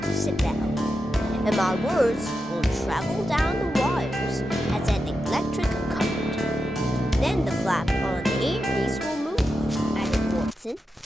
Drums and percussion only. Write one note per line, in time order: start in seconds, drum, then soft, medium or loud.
0.02 closed hi-hat medium
0.39 kick loud
0.39 closed hi-hat medium
0.77 closed hi-hat medium
1.14 kick medium
1.14 closed hi-hat medium
1.52 snare loud
1.52 closed hi-hat medium
1.89 closed hi-hat medium
2.27 closed hi-hat medium
2.63 kick loud
2.63 closed hi-hat medium
3.01 closed hi-hat medium
3.38 kick medium
3.38 closed hi-hat medium
3.75 snare loud
3.75 closed hi-hat medium
4.13 closed hi-hat medium
4.51 snare medium
4.70 floor tom medium
4.88 kick loud
4.88 closed hi-hat medium
5.26 closed hi-hat medium
5.64 kick medium
5.64 closed hi-hat medium
6.01 snare loud
6.01 closed hi-hat medium
6.38 closed hi-hat medium
6.76 closed hi-hat medium
7.12 kick loud
7.12 closed hi-hat medium
7.51 closed hi-hat medium
7.88 kick medium
7.88 closed hi-hat medium
8.26 snare medium
8.26 closed hi-hat medium
8.64 closed hi-hat medium
9.01 closed hi-hat medium
9.38 kick loud
9.38 closed hi-hat medium
9.77 closed hi-hat medium
10.13 kick medium
10.13 closed hi-hat medium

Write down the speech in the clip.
said Bell, and my words will travel down the wires as an electric current. Then the flap on the earpiece will move, added Watson,